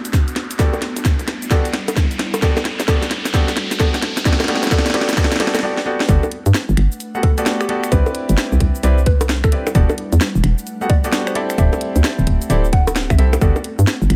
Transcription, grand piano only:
0.59 0.73 B3 medium
0.59 0.73 F#4 medium
0.59 0.73 G4 medium
0.59 0.73 A4 medium
0.59 0.73 D5 medium
1.51 1.64 B3 medium
1.51 1.64 F#4 medium
1.51 1.64 G4 medium
1.51 1.64 A4 medium
1.51 1.64 D5 medium
2.42 2.56 B3 medium
2.42 2.56 F#4 medium
2.42 2.56 G4 medium
2.42 2.56 A4 medium
2.42 2.56 D5 medium
2.88 3.02 B3 medium
2.88 3.02 F#4 medium
2.88 3.02 G4 medium
2.88 3.02 A4 medium
2.88 3.02 D5 medium
3.34 3.47 B3 medium
3.34 3.47 F#4 medium
3.34 3.47 G4 medium
3.34 3.47 A4 medium
3.34 3.47 D5 medium
3.80 3.93 B3 medium
3.80 3.93 F#4 medium
3.80 3.93 G4 medium
3.80 3.93 A4 medium
3.80 3.93 D5 loud
4.25 4.39 B3 medium
4.25 4.39 F#4 medium
4.25 4.39 G4 medium
4.25 4.39 A4 medium
4.25 4.39 D5 loud
4.48 4.62 B3 medium
4.48 4.62 F#4 medium
4.48 4.62 G4 medium
4.48 4.62 A4 medium
4.48 4.62 D5 medium
4.71 4.85 B3 medium
4.71 4.85 F#4 medium
4.71 4.85 G4 medium
4.71 4.85 A4 medium
4.71 4.85 D5 loud
4.94 5.08 B3 medium
4.94 5.08 F#4 medium
4.94 5.08 G4 medium
4.94 5.08 A4 medium
4.94 5.08 D5 loud
5.17 5.31 B3 medium
5.17 5.31 F#4 medium
5.17 5.31 G4 medium
5.17 5.31 A4 medium
5.17 5.31 D5 loud
5.40 5.53 B3 medium
5.40 5.53 F#4 medium
5.40 5.53 G4 medium
5.40 5.53 A4 medium
5.40 5.53 D5 loud
5.63 5.76 B3 medium
5.63 5.76 F#4 medium
5.63 5.76 G4 medium
5.63 5.76 A4 medium
5.63 5.76 D5 loud
5.86 5.99 B3 medium
5.86 5.99 F#4 medium
5.86 5.99 G4 medium
5.86 5.99 A4 medium
5.86 5.99 D5 loud
6.09 6.22 B3 medium
6.09 6.22 F#4 medium
6.09 6.22 G4 medium
6.09 6.22 A4 medium
6.09 6.22 D5 loud
7.15 7.23 B3 medium
7.15 7.23 F#4 medium
7.15 7.23 G4 medium
7.15 7.22 A4 medium
7.15 7.23 F#5 medium
7.38 7.67 B3 medium
7.38 7.67 F#4 medium
7.38 7.67 G4 medium
7.38 7.67 A4 medium
7.38 7.67 D5 loud
7.69 7.90 B3 medium
7.69 7.90 F#4 medium
7.69 7.90 G4 medium
7.69 7.90 A4 medium
7.69 7.90 D5 loud
7.92 8.81 C4 medium
7.92 8.81 E4 medium
7.92 8.81 G4 medium
7.92 8.81 B4 medium
7.92 8.81 D5 loud
8.83 8.97 C4 medium
8.83 8.97 E4 medium
8.83 8.97 G4 medium
8.83 8.97 B4 medium
8.83 8.97 D5 loud
9.52 9.66 C4 medium
9.52 9.66 E4 medium
9.52 9.66 G4 medium
9.52 9.66 B4 medium
9.52 9.66 D5 medium
9.75 9.89 B3 medium
9.75 9.89 F#4 medium
9.75 9.89 G4 medium
9.75 9.89 A4 medium
9.75 9.89 D5 loud
10.81 10.89 B3 medium
10.81 10.89 F#4 medium
10.81 10.89 G4 medium
10.81 10.89 A4 medium
10.81 10.89 F#5 medium
11.04 11.33 B3 medium
11.04 11.33 F#4 medium
11.04 11.33 G4 medium
11.04 11.33 A4 medium
11.04 11.33 D5 loud
11.35 11.56 C4 medium
11.35 11.56 E4 medium
11.35 11.56 G4 medium
11.35 11.56 A4 medium
11.35 11.56 D5 loud
11.58 12.48 C4 medium
11.58 12.48 E4 medium
11.58 12.48 G4 medium
11.58 12.48 A4 medium
11.58 12.48 D5 medium
12.50 12.63 C4 loud
12.50 12.63 E4 medium
12.50 12.63 G4 medium
12.50 12.63 A4 medium
12.50 12.63 D5 loud
13.19 13.32 C4 medium
13.19 13.32 E4 medium
13.19 13.32 G4 medium
13.19 13.32 A4 medium
13.19 13.32 E5 medium
13.41 13.55 B3 medium
13.41 13.55 F#4 medium
13.41 13.55 G4 medium
13.41 13.55 A4 medium
13.41 13.55 D5 medium

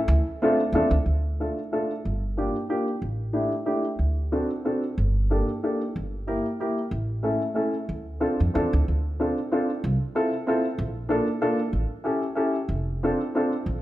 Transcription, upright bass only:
0.08 0.19 D2 loud
0.72 0.89 E2 medium
0.91 1.05 D2 medium
1.06 1.49 D2 medium
2.05 2.47 G1 medium
3.02 3.44 A1 medium
3.99 4.42 D2 medium
4.98 5.40 G1 medium
5.96 6.38 G1 medium
6.91 7.33 A1 medium
7.89 8.22 D2 medium
8.40 8.54 F2 medium
8.55 8.71 E2 medium
8.73 8.87 D2 medium
8.88 9.30 D2 medium
9.84 9.95 C2 medium
10.78 11.19 A#1 medium
11.73 11.84 A1 medium
12.69 13.11 F1 medium
13.66 13.77 A#1 medium

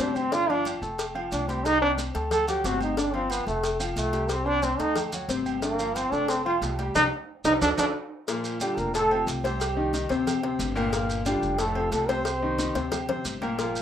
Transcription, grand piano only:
0.00 0.26 C3 medium
0.00 0.26 C4 medium
0.00 0.27 C5 medium
0.32 0.45 D3 medium
0.32 0.46 D4 medium
0.32 0.46 D5 medium
0.48 0.76 F3 medium
0.48 0.76 F4 medium
0.48 0.76 F5 medium
0.82 1.09 A3 medium
0.82 1.09 A4 medium
0.82 1.09 A5 medium
1.15 1.42 F3 medium
1.15 1.42 F4 medium
1.15 1.42 F5 medium
1.48 1.76 G3 medium
1.48 1.76 G4 medium
1.48 1.76 G5 medium
1.81 2.09 C4 medium
1.81 2.09 C5 medium
1.81 2.09 C6 medium
2.14 2.42 A3 medium
2.14 2.42 A4 medium
2.14 2.42 A5 medium
2.47 2.61 F#3 medium
2.47 2.61 F#4 medium
2.47 2.61 F#5 medium
2.65 2.92 C3 medium
2.65 2.92 C4 medium
2.65 2.92 C5 medium
2.97 3.11 D3 medium
2.97 3.11 D4 medium
2.97 3.11 D5 medium
3.14 3.41 F3 medium
3.14 3.41 F4 medium
3.14 3.42 F5 medium
3.47 3.74 A3 medium
3.47 3.74 A4 medium
3.47 3.75 A5 medium
3.80 4.07 F3 medium
3.80 4.07 F4 medium
3.80 4.08 F5 medium
4.13 4.40 G3 medium
4.13 4.40 G4 medium
4.13 4.41 G5 medium
4.45 4.73 C4 medium
4.45 4.73 C5 medium
4.45 4.73 C6 medium
4.79 5.07 A3 medium
4.79 5.07 A4 medium
4.79 5.07 A5 medium
5.13 5.27 F#3 medium
5.13 5.27 F#4 medium
5.13 5.27 F#5 medium
5.29 5.56 C3 medium
5.29 5.57 C4 medium
5.29 5.57 C5 medium
5.62 5.76 D3 medium
5.62 5.76 D4 medium
5.62 5.76 D5 medium
5.79 6.06 F3 medium
5.79 6.06 F4 medium
5.79 6.07 F5 medium
6.12 6.39 A3 medium
6.12 6.40 A4 medium
6.12 6.40 A5 medium
6.45 6.73 F3 medium
6.45 6.73 F4 medium
6.45 6.73 F5 medium
6.79 6.92 G3 medium
6.79 6.93 G4 medium
6.79 6.93 G5 medium
6.95 7.06 D4 loud
6.95 7.06 D#4 medium
6.95 7.06 G4 medium
7.45 7.56 D4 medium
7.45 7.56 D#4 medium
7.45 7.56 G4 medium
7.61 7.72 D4 loud
7.61 7.72 F#4 loud
7.61 7.72 A4 medium
7.78 7.89 D4 medium
7.78 7.89 F#4 medium
7.78 7.89 A4 medium
8.28 8.55 A#2 medium
8.28 8.55 A#3 medium
8.28 8.55 A#4 medium
8.61 8.88 D3 medium
8.61 8.88 D4 medium
8.61 8.89 F4 medium
8.94 9.07 A2 medium
8.94 9.08 A3 medium
8.94 9.08 A4 medium
9.11 9.38 C3 medium
9.11 9.38 C4 medium
9.11 9.38 F4 medium
9.44 9.71 C3 loud
9.44 9.71 C4 medium
9.44 9.71 C5 loud
9.76 9.90 D#3 medium
9.76 9.90 D#4 medium
9.76 9.90 G4 medium
9.93 10.07 D#3 medium
9.93 10.07 D#4 medium
9.93 10.07 G4 medium
10.10 10.37 C3 medium
10.10 10.37 C4 medium
10.10 10.37 C5 medium
10.43 10.70 C3 medium
10.43 10.70 C4 medium
10.43 10.71 C5 medium
10.75 10.89 A#2 loud
10.75 10.90 A#3 loud
10.75 10.90 A#4 loud
10.92 11.20 A#2 medium
10.92 11.20 A#3 medium
10.92 11.20 A#4 medium
11.25 11.53 D3 medium
11.25 11.53 D4 medium
11.25 11.53 F4 medium
11.59 11.73 A2 medium
11.59 11.73 A3 medium
11.59 11.73 A4 medium
11.75 12.03 C3 medium
11.75 12.03 C4 medium
11.75 12.03 F4 medium
12.08 12.36 C3 medium
12.08 12.36 C4 medium
12.08 12.36 C5 loud
12.42 12.56 D#3 medium
12.42 12.56 D#4 medium
12.42 12.56 G4 medium
12.59 12.72 D#3 medium
12.59 12.72 D#4 medium
12.59 12.73 G4 medium
12.75 13.03 C3 medium
12.75 13.03 C4 medium
12.75 13.03 C5 medium
13.09 13.36 C3 medium
13.09 13.36 C4 medium
13.09 13.36 C5 medium
13.42 13.55 A#2 medium
13.42 13.56 A#3 medium
13.42 13.56 A#4 medium
13.58 13.82 A#2 medium
13.58 13.82 A#3 medium
13.58 13.82 A#4 medium

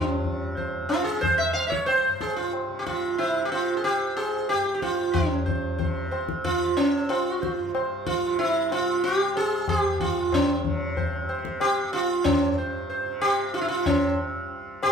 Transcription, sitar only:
0.00 0.92 C#4 medium
0.57 0.88 C5 soft
0.89 1.04 F4 medium
1.04 1.22 G#4 medium
1.21 1.39 C5 medium
1.38 1.53 E5 medium
1.53 1.66 F5 medium
1.67 1.86 C#5 medium
1.67 1.71 E5 medium
1.86 2.21 C5 medium
2.21 2.36 G#4 medium
2.36 2.52 F4 medium
2.79 2.86 G4 medium
2.86 3.18 F4 medium
3.18 3.45 E4 medium
3.18 3.49 C5 soft
3.45 3.51 G4 medium
3.52 3.76 F4 medium
3.52 3.82 C5 soft
3.77 3.84 G#4 medium
3.84 4.16 G4 medium
3.84 4.15 C5 soft
4.17 4.49 G#4 medium
4.17 4.47 C5 soft
4.49 4.73 G4 medium
4.49 4.74 C5 soft
4.75 4.82 G4 medium
4.82 5.16 F4 medium
4.82 5.12 C5 soft
5.14 6.08 C#4 medium
5.46 5.77 C5 soft
5.79 6.09 C5 soft
6.11 6.42 C5 soft
6.44 6.75 F4 medium
6.77 7.10 C#4 medium
7.09 7.70 F4 medium
7.42 7.72 C5 soft
7.75 8.05 C5 soft
8.06 8.38 F4 medium
8.39 8.72 E4 medium
8.72 9.03 F4 medium
9.04 9.36 G4 loud
9.37 9.69 G#4 loud
9.69 10.00 G4 loud
10.01 10.34 F4 medium
10.34 11.26 C#4 medium
10.97 11.27 C5 soft
11.29 11.59 C5 soft
11.61 11.93 G4 loud
11.93 12.26 F4 medium
12.24 12.55 C#4 medium
12.58 12.88 C5 soft
12.90 13.19 C5 soft
13.21 13.54 G4 loud
13.54 13.61 F4 medium
13.61 13.68 E4 medium
13.68 13.87 F4 medium
13.86 14.16 C#4 medium
14.83 14.91 G4 loud

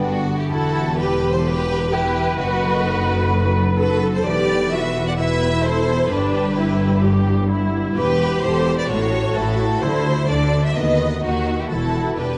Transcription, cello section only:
0.00 0.26 G2 medium
0.50 2.35 E2 medium
2.39 4.26 F#2 medium
4.26 6.08 E2 medium
6.12 7.97 G2 medium
7.97 8.38 E2 medium
8.44 8.84 E2 medium
8.90 9.31 A2 medium
9.37 9.77 A2 medium
9.83 10.24 D3 medium
10.30 10.71 D3 medium
10.77 11.18 D#3 medium
11.24 11.65 D#3 medium
11.71 12.12 E2 soft
12.18 12.38 E2 soft

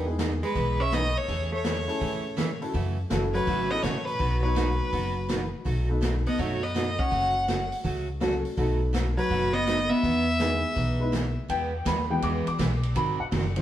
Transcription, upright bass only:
0.00 0.41 E2 medium
0.56 1.14 B1 medium
1.29 1.87 E2 medium
2.02 2.60 A2 medium
2.75 3.03 F#2 medium
3.11 3.42 F#1 medium
3.47 3.78 G#1 medium
3.83 4.14 A1 medium
4.20 4.78 B1 medium
4.93 5.51 F#1 medium
5.66 6.24 B1 medium
6.39 6.97 F#2 medium
7.12 7.70 F#1 medium
7.85 8.43 C#2 medium
8.58 9.16 B1 medium
9.31 9.89 F#1 medium
10.04 10.62 E2 medium
10.76 11.35 B1 medium
11.49 11.85 E2 medium
11.86 12.22 D#2 medium
12.23 12.45 E2 medium
12.47 muted upright bass stroke soft
12.59 12.95 B1 medium
12.96 13.18 G#1 medium
13.20 muted upright bass stroke soft
13.32 13.61 F#1 loud

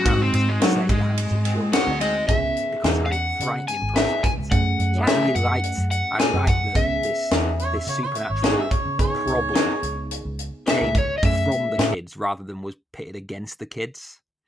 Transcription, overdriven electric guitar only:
0.08 0.21 F#4 medium
0.22 0.34 C4 loud
0.35 0.48 C4 loud
0.49 0.63 G#3 medium
0.63 0.89 F#3 loud
0.90 2.25 G#3 loud
1.73 1.99 F#5 loud
2.01 2.27 D#5 medium
2.28 3.05 E5 medium
3.06 3.11 F5 medium
3.12 3.68 F#5 loud
3.68 3.97 G#5 medium
3.96 4.25 E5 medium
4.23 4.31 G#5 medium
4.51 5.09 F#5 medium
5.07 5.34 E5 medium
5.35 5.90 F#5 medium
5.91 6.17 F#5 medium
6.20 6.48 G#5 medium
6.49 6.74 F#5 medium
6.76 8.39 E5 medium
10.70 10.97 E5 medium
10.98 11.17 C#5 medium
11.18 11.23 D#5 medium
11.25 11.95 E5 medium

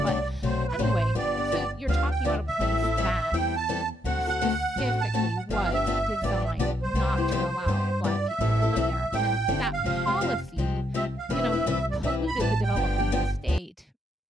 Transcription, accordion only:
0.00 0.28 D5 medium
0.45 0.67 C5 medium
0.68 0.81 B4 medium
0.82 1.14 C5 medium
1.18 1.71 D5 medium
1.89 2.09 F5 medium
2.11 2.25 G5 medium
2.25 2.35 D5 medium
2.47 3.36 E5 medium
3.34 3.56 G5 medium
3.56 3.89 A5 medium
4.06 4.26 F#5 medium
4.29 5.02 F#5 loud
5.01 5.38 A5 medium
5.37 5.43 F#5 medium
5.52 5.71 F5 medium
5.73 6.24 E5 medium
6.23 6.43 D5 medium
6.44 6.51 E5 medium
6.59 6.69 D5 medium
6.82 8.00 C5 medium
8.05 8.27 D5 medium
8.27 9.16 E5 medium
9.14 9.68 G5 loud
9.73 10.40 F5 medium
10.95 11.05 E5 medium
11.18 11.31 F5 medium
11.33 11.86 E5 medium
11.91 11.97 D5 medium
12.05 12.15 E5 medium
12.27 12.39 B5 loud
12.41 12.61 A5 medium
12.63 13.31 G5 medium

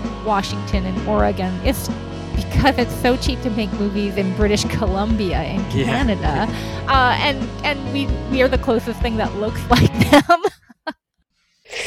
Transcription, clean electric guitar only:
0.00 1.19 G#2 medium
0.00 0.27 F#3 medium
0.04 0.73 C#4 medium
0.27 0.96 F#3 medium
0.50 1.24 D#4 medium
0.73 0.85 B3 medium
0.85 1.24 C#4 medium
0.96 1.65 F#3 medium
1.20 1.41 F#2 medium
1.42 3.26 F#2 medium
1.65 2.11 E3 medium
1.89 2.56 A#3 medium
2.11 2.80 E3 medium
2.34 3.52 E4 medium
2.57 3.02 A#3 medium
2.80 3.49 E3 medium
3.03 3.14 G#3 medium
3.14 3.31 A#3 medium
3.26 5.10 B2 medium
3.49 3.95 F#3 medium
3.72 4.41 A3 medium
3.95 4.64 F#3 medium
4.18 5.15 E4 medium
4.41 4.87 A3 medium
4.64 5.32 F#3 medium
4.87 5.15 A3 medium
5.10 6.94 F#2 medium
5.33 5.78 E3 medium
5.56 6.24 A3 medium
5.79 6.47 E3 medium
6.02 6.99 E4 medium
6.25 6.70 A3 medium
6.48 6.99 E3 medium
6.71 6.99 A3 medium
6.94 8.55 G#2 medium
7.17 7.63 F#3 medium
7.40 8.09 C#4 medium
7.63 8.31 F#3 medium
7.86 8.60 D#4 medium
8.09 9.23 C#4 medium
8.32 8.60 F#3 medium
8.55 8.77 F#2 medium
8.78 9.75 F#2 medium
9.01 9.47 E3 medium
9.24 9.75 A#3 medium
9.47 10.16 E3 medium
9.70 10.16 C#3 medium
9.93 10.16 C#4 medium

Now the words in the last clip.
Washington and Oregon is because it's so cheap to make movies in British Columbia in Canada, yeah. uh, and and we we are the closest thing that looks like them.